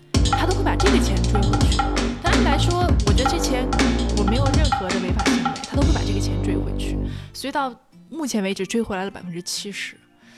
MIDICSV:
0, 0, Header, 1, 3, 480
1, 0, Start_track
1, 0, Key_signature, -2, "minor"
1, 0, Tempo, 365854
1, 189, Time_signature, 4, 2, 24, 8
1, 12438, End_track
2, 0, Start_track
2, 0, Title_t, "Detuned saw bass"
2, 0, Program_c, 0, 39
2, 190, Note_on_c, 0, 31, 99
2, 1031, Note_off_c, 0, 31, 0
2, 1048, Note_on_c, 0, 34, 99
2, 1376, Note_off_c, 0, 34, 0
2, 1388, Note_on_c, 0, 34, 93
2, 1869, Note_on_c, 0, 31, 103
2, 1889, Note_off_c, 0, 34, 0
2, 2711, Note_off_c, 0, 31, 0
2, 2968, Note_on_c, 0, 34, 102
2, 3308, Note_on_c, 0, 33, 104
2, 3328, Note_off_c, 0, 34, 0
2, 3532, Note_off_c, 0, 33, 0
2, 4032, Note_on_c, 0, 31, 103
2, 4872, Note_off_c, 0, 31, 0
2, 4886, Note_on_c, 0, 34, 101
2, 5215, Note_off_c, 0, 34, 0
2, 5229, Note_on_c, 0, 34, 96
2, 5708, Note_on_c, 0, 31, 101
2, 5728, Note_off_c, 0, 34, 0
2, 5932, Note_off_c, 0, 31, 0
2, 7631, Note_on_c, 0, 31, 98
2, 9257, Note_off_c, 0, 31, 0
2, 12438, End_track
3, 0, Start_track
3, 0, Title_t, "Drums"
3, 189, Note_on_c, 9, 36, 120
3, 191, Note_on_c, 9, 42, 83
3, 320, Note_off_c, 9, 36, 0
3, 322, Note_off_c, 9, 42, 0
3, 330, Note_on_c, 9, 54, 68
3, 427, Note_on_c, 9, 77, 86
3, 461, Note_off_c, 9, 54, 0
3, 558, Note_off_c, 9, 77, 0
3, 668, Note_on_c, 9, 42, 70
3, 799, Note_off_c, 9, 42, 0
3, 1048, Note_on_c, 9, 42, 39
3, 1048, Note_on_c, 9, 77, 39
3, 1146, Note_off_c, 9, 42, 0
3, 1146, Note_on_c, 9, 38, 118
3, 1146, Note_on_c, 9, 42, 84
3, 1179, Note_off_c, 9, 77, 0
3, 1277, Note_off_c, 9, 38, 0
3, 1277, Note_off_c, 9, 42, 0
3, 1390, Note_on_c, 9, 54, 36
3, 1521, Note_off_c, 9, 54, 0
3, 1532, Note_on_c, 9, 42, 39
3, 1628, Note_off_c, 9, 42, 0
3, 1628, Note_on_c, 9, 42, 69
3, 1759, Note_off_c, 9, 42, 0
3, 1769, Note_on_c, 9, 77, 39
3, 1869, Note_on_c, 9, 54, 36
3, 1901, Note_off_c, 9, 77, 0
3, 2000, Note_off_c, 9, 54, 0
3, 2011, Note_on_c, 9, 42, 39
3, 2011, Note_on_c, 9, 77, 37
3, 2109, Note_on_c, 9, 36, 125
3, 2110, Note_off_c, 9, 42, 0
3, 2110, Note_on_c, 9, 42, 85
3, 2142, Note_off_c, 9, 77, 0
3, 2240, Note_off_c, 9, 36, 0
3, 2241, Note_off_c, 9, 42, 0
3, 2251, Note_on_c, 9, 54, 64
3, 2348, Note_on_c, 9, 77, 80
3, 2383, Note_off_c, 9, 54, 0
3, 2480, Note_off_c, 9, 77, 0
3, 2592, Note_on_c, 9, 38, 65
3, 2592, Note_on_c, 9, 42, 72
3, 2723, Note_off_c, 9, 38, 0
3, 2723, Note_off_c, 9, 42, 0
3, 2969, Note_on_c, 9, 42, 40
3, 2969, Note_on_c, 9, 77, 38
3, 3067, Note_off_c, 9, 42, 0
3, 3067, Note_on_c, 9, 38, 127
3, 3067, Note_on_c, 9, 42, 84
3, 3100, Note_off_c, 9, 77, 0
3, 3198, Note_off_c, 9, 38, 0
3, 3198, Note_off_c, 9, 42, 0
3, 3310, Note_on_c, 9, 77, 53
3, 3442, Note_off_c, 9, 77, 0
3, 3449, Note_on_c, 9, 42, 38
3, 3449, Note_on_c, 9, 54, 37
3, 3550, Note_off_c, 9, 42, 0
3, 3550, Note_on_c, 9, 42, 68
3, 3580, Note_off_c, 9, 54, 0
3, 3682, Note_off_c, 9, 42, 0
3, 3689, Note_on_c, 9, 36, 66
3, 3789, Note_off_c, 9, 36, 0
3, 3789, Note_on_c, 9, 36, 116
3, 3920, Note_off_c, 9, 36, 0
3, 3932, Note_on_c, 9, 42, 39
3, 4030, Note_on_c, 9, 36, 126
3, 4032, Note_off_c, 9, 42, 0
3, 4032, Note_on_c, 9, 42, 84
3, 4161, Note_off_c, 9, 36, 0
3, 4163, Note_off_c, 9, 42, 0
3, 4170, Note_on_c, 9, 54, 64
3, 4271, Note_on_c, 9, 77, 78
3, 4301, Note_off_c, 9, 54, 0
3, 4402, Note_off_c, 9, 77, 0
3, 4513, Note_on_c, 9, 42, 71
3, 4644, Note_off_c, 9, 42, 0
3, 4889, Note_on_c, 9, 42, 38
3, 4889, Note_on_c, 9, 77, 37
3, 4989, Note_off_c, 9, 42, 0
3, 4989, Note_on_c, 9, 38, 127
3, 4989, Note_on_c, 9, 42, 84
3, 5020, Note_off_c, 9, 77, 0
3, 5120, Note_off_c, 9, 38, 0
3, 5120, Note_off_c, 9, 42, 0
3, 5230, Note_on_c, 9, 54, 35
3, 5361, Note_off_c, 9, 54, 0
3, 5370, Note_on_c, 9, 42, 39
3, 5474, Note_off_c, 9, 42, 0
3, 5474, Note_on_c, 9, 42, 67
3, 5605, Note_off_c, 9, 42, 0
3, 5610, Note_on_c, 9, 77, 37
3, 5711, Note_on_c, 9, 54, 35
3, 5742, Note_off_c, 9, 77, 0
3, 5842, Note_off_c, 9, 54, 0
3, 5852, Note_on_c, 9, 42, 37
3, 5852, Note_on_c, 9, 77, 37
3, 5951, Note_on_c, 9, 36, 122
3, 5953, Note_off_c, 9, 42, 0
3, 5953, Note_on_c, 9, 42, 80
3, 5983, Note_off_c, 9, 77, 0
3, 6082, Note_off_c, 9, 36, 0
3, 6085, Note_off_c, 9, 42, 0
3, 6095, Note_on_c, 9, 54, 65
3, 6193, Note_on_c, 9, 77, 76
3, 6226, Note_off_c, 9, 54, 0
3, 6325, Note_off_c, 9, 77, 0
3, 6437, Note_on_c, 9, 38, 64
3, 6437, Note_on_c, 9, 42, 67
3, 6568, Note_off_c, 9, 38, 0
3, 6568, Note_off_c, 9, 42, 0
3, 6670, Note_on_c, 9, 36, 64
3, 6801, Note_off_c, 9, 36, 0
3, 6814, Note_on_c, 9, 42, 38
3, 6814, Note_on_c, 9, 77, 36
3, 6913, Note_off_c, 9, 42, 0
3, 6913, Note_on_c, 9, 38, 127
3, 6913, Note_on_c, 9, 42, 81
3, 6945, Note_off_c, 9, 77, 0
3, 7044, Note_off_c, 9, 38, 0
3, 7044, Note_off_c, 9, 42, 0
3, 7156, Note_on_c, 9, 77, 52
3, 7287, Note_off_c, 9, 77, 0
3, 7293, Note_on_c, 9, 42, 37
3, 7395, Note_off_c, 9, 42, 0
3, 7395, Note_on_c, 9, 42, 66
3, 7527, Note_off_c, 9, 42, 0
3, 7529, Note_on_c, 9, 36, 66
3, 7630, Note_off_c, 9, 36, 0
3, 7630, Note_on_c, 9, 36, 115
3, 7634, Note_on_c, 9, 49, 87
3, 7761, Note_off_c, 9, 36, 0
3, 7765, Note_off_c, 9, 49, 0
3, 12438, End_track
0, 0, End_of_file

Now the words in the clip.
他都会把这个钱追回去。但按理来说，我觉得这钱我没有任何的违法行为，他都会把这个钱追回去。所以到目前为止追回来了百分之七十。